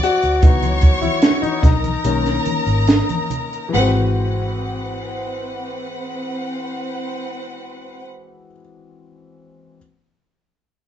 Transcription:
Already playing: grand piano F#3 C4 E4 F#4, violin section D5 D6
0.03 grand piano F#4, closed hi-hat
0.23 fingered electric bass D2, closed hi-hat
0.42 fingered electric bass C#2, grand piano E3 F#3 B3 D#4, violin section C#5 C#6, kick, closed hi-hat, low conga
0.63 closed hi-hat, high conga
0.81 kick, closed hi-hat
1.01 grand piano E4, closed hi-hat, high conga
1.22 snare, closed hi-hat, muted conga
1.42 grand piano D#4, muted fingered electric bass stroke, closed hi-hat, high conga
1.62 fingered electric bass B1, grand piano D#4, violin section A#4 A#5, kick, snare, closed hi-hat, low conga
1.84 closed hi-hat, high conga
2.04 fingered electric bass B1, grand piano D#3 A#3 C#4, closed hi-hat
2.26 snare, closed hi-hat, muted conga
2.45 closed hi-hat, high conga
2.67 fingered electric bass G#1, closed hi-hat
2.87 snare, closed hi-hat, muted conga
3.09 closed hi-hat, muted conga, high conga
3.30 closed hi-hat, low conga
3.53 closed hi-hat
3.69 grand piano E3
3.73 fingered electric bass G#1, grand piano G#3, violin section C4 B4 F#5, high conga
3.77 grand piano C4
3.81 grand piano F#4

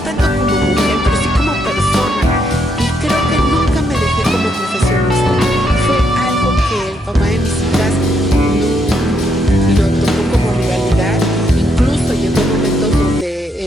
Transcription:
Already playing: clean electric guitar D3 E3 A3 D4 F#4, tonewheel organ E5 F#5 A5 D6
0.17 picked electric bass G1, clean electric guitar G3 B3 D4 G4, tonewheel organ D5 G5 B5 D6, kick, open hi-hat, tambourine
0.49 lead electric guitar F#5, open hi-hat, tambourine
0.62 picked electric bass D2
0.77 lead electric guitar D5, snare, open hi-hat, tambourine
1.03 picked electric bass E1, clean electric guitar G3 B3 D4 G4, kick, open hi-hat, tambourine
1.08 lead electric guitar C#5
1.23 snare
1.35 lead electric guitar E5, kick, open hi-hat
1.64 lead electric guitar D5, open hi-hat
1.78 picked electric bass G1
1.93 snare, open hi-hat, tambourine
2.04 lead electric guitar C#5
2.22 picked electric bass E1, clean electric guitar E3 B3 D4 G4, tonewheel organ E5, kick, open hi-hat, tambourine
2.51 picked electric bass E1, open hi-hat, tambourine
2.78 picked electric bass E1, lead electric guitar B4, open hi-hat, tambourine
3.08 clean electric guitar E3 B3 D4 G4, lead electric guitar D5, snare, open hi-hat, tambourine
3.23 picked electric bass E1
3.38 picked electric bass D2, kick, open hi-hat, tambourine
3.53 picked electric bass E1, snare
3.68 picked electric bass D2, kick, open hi-hat
3.95 picked electric bass E1, lead electric guitar C#5, open hi-hat, tambourine
4.24 picked electric bass F#2, lead electric guitar E5, snare, open hi-hat, tambourine
4.53 open hi-hat, tambourine
4.80 picked electric bass B1, clean electric guitar B2 F#3 B3 D4, tonewheel organ D5 F#5, kick, open hi-hat, tambourine
4.85 clean electric guitar F#4
5.10 lead electric guitar A4, open hi-hat, tambourine
5.26 picked electric bass F#2
5.39 lead electric guitar C#5, snare, open hi-hat, tambourine
5.67 picked electric bass A1, clean electric guitar F#3 B3 D4 F#4, lead electric guitar D5, kick, open hi-hat, tambourine
5.71 clean electric guitar B2
5.87 snare
5.99 kick, open hi-hat, tambourine
6.29 open hi-hat, tambourine
6.43 picked electric bass B1
6.57 kick, crash
7.13 picked electric bass E1, clean electric guitar E2, tonewheel organ E3 B3 E4 G4 B4, kick, open hi-hat
7.45 open hi-hat, tambourine
7.60 snare
7.71 picked electric bass F#1, clean electric guitar F#2, snare, open hi-hat, tambourine
8.03 open hi-hat, tambourine
8.31 picked electric bass D2, clean electric guitar D3, kick, open hi-hat, tambourine
8.62 open hi-hat
8.88 picked electric bass E1, clean electric guitar E2, snare, open hi-hat, tambourine
9.18 snare, open hi-hat, tambourine
9.48 picked electric bass G1, clean electric guitar G2, kick, open hi-hat
9.76 picked electric bass E1, clean electric guitar E2, kick, open hi-hat, tambourine
9.93 snare
10.05 snare, open hi-hat, tambourine
10.33 picked electric bass B1, clean electric guitar B2, kick, open hi-hat, tambourine
10.62 open hi-hat, tambourine
10.90 picked electric bass A1, clean electric guitar A2, kick, open hi-hat
11.19 snare, open hi-hat, tambourine
11.48 picked electric bass E1, clean electric guitar E2, kick, open hi-hat, tambourine
11.78 picked electric bass E1, clean electric guitar E2, tonewheel organ F#4, kick, open hi-hat
12.07 open hi-hat, tambourine
12.34 picked electric bass F#1, clean electric guitar F#2, snare, open hi-hat, tambourine
12.65 open hi-hat, tambourine
12.92 picked electric bass D2, clean electric guitar D3, kick, open hi-hat, tambourine

